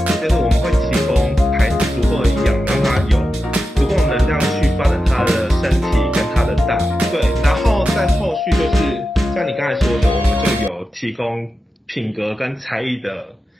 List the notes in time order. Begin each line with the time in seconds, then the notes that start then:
Already playing: F2 A#3 C#4 F4 C#5
0.07 D#5, snare, clap, closed hi-hat, tambourine
0.29 A#1 A#3 C#4 F4 A#4 F5, kick, closed hi-hat, tambourine
0.40 B1
0.50 A#4 D#5, kick, closed hi-hat, tambourine
0.62 A#3 C#4 F4 A#4, snare
0.72 A#1 A#4 C#5, kick, closed hi-hat
0.83 B1
0.93 D#2 A#3 C#4 F4 G#4 A#4 C#5, snare, clap, closed hi-hat, tambourine
1.16 D2, kick, closed hi-hat, tambourine
1.37 C#2 G#3 C#4 F4 G#4 F5, kick, closed hi-hat, tambourine
1.59 kick, closed hi-hat, tambourine
1.69 D#2 G#3 C#4 F4 G#4, closed hi-hat
1.80 C#2 C#4 F4 D#5, snare, clap, closed hi-hat, tambourine
2.02 B2 G#3 C#4 F4 G#4 A#4, kick, closed hi-hat, tambourine
2.18 D#5
2.24 C#3 A#4 C#5, kick, closed hi-hat, tambourine
2.35 G#3 C#4 F4 G#4, snare
2.46 G#1, kick, closed hi-hat, tambourine
2.68 B1 G#3 C#4 F4 G#4, snare, clap, tambourine
2.83 snare
2.89 C#2, tambourine
2.97 floor tom
3.11 D#2 A#3 D#4 F#4 A#4, kick, closed hi-hat
3.33 A#1, closed hi-hat, tambourine
3.43 A#3 D#4 F#4 A#4
3.54 snare, clap, closed hi-hat, tambourine
3.75 C#2 A#3 D#4 F#4 G#4, kick, closed hi-hat, tambourine
3.88 D#2, snare
3.97 D#5, kick, closed hi-hat, tambourine
4.08 A#3 D#4 F#4 A#4
4.19 C#2 F#4 A#4, kick, closed hi-hat, tambourine
4.31 D#2
4.41 G2 A#3 D#4 F#4 A#4, snare, clap, closed hi-hat, tambourine
4.63 F#2, kick, closed hi-hat, tambourine
4.84 F2 C4 D#4 F4 A4, kick, closed hi-hat, tambourine
5.06 kick, closed hi-hat, tambourine
5.17 G2 C4 D#4 F4 C5
5.28 F2, snare, clap, closed hi-hat, tambourine
5.49 F2 C4 D#4 F4 G4, kick, closed hi-hat, tambourine
5.62 snare
5.71 F3, kick, closed hi-hat, tambourine
5.82 C4 D#4 F4 A4, closed hi-hat
5.92 C2 D5, kick, closed hi-hat
6.14 C4 D#4 F4 A4 C5 D#5, snare, clap, closed hi-hat, tambourine
6.36 D#2 F4 A4, kick, closed hi-hat, tambourine
6.48 D2
6.57 A#1 A#3 C#4 F4 A#4 F5, kick, closed hi-hat
6.79 F2, closed hi-hat, tambourine
6.89 A#3 C#4 F4 A#4
7.00 A#4 C#5 D#5, snare, clap, closed hi-hat, tambourine
7.22 A#1 A#3 C#4 F4 A#4, kick, closed hi-hat, tambourine
7.34 B1, snare
7.43 C#4 F4 C#5, kick, closed hi-hat, tambourine
7.54 A#3 C#4 F4 C#5, snare
7.65 A#1 D#5, kick, closed hi-hat, tambourine
7.77 B1
7.86 D#2 A#3 C#4 F4 A#4 F5, snare, clap, closed hi-hat, tambourine
8.08 D2 D#5, kick, closed hi-hat, tambourine
8.31 F5
8.51 C#2 G#3 C#4 F4 G#4, kick, snare, crash
8.72 C#2 G#3 C#4 F4 G#4, kick, snare
9.15 C#2 G#3 C#4 F4, kick, snare
9.39 C#5
9.80 C#2 G#3 C#4 F4, kick, snare, crash
10.02 C#2 G#3 C#4 F4 G#4 C#5 F5 C#6, kick, closed hi-hat, tambourine
10.24 kick, closed hi-hat, tambourine
10.35 G#3 C#4 F4 A#4
10.45 snare, clap, closed hi-hat, tambourine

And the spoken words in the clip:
就是我们会提供孩子足够的营养，让他有足够能量去发展他的身体跟他的大脑。对，然后在后续就是像你刚才说的，我们就有提供品格跟才艺的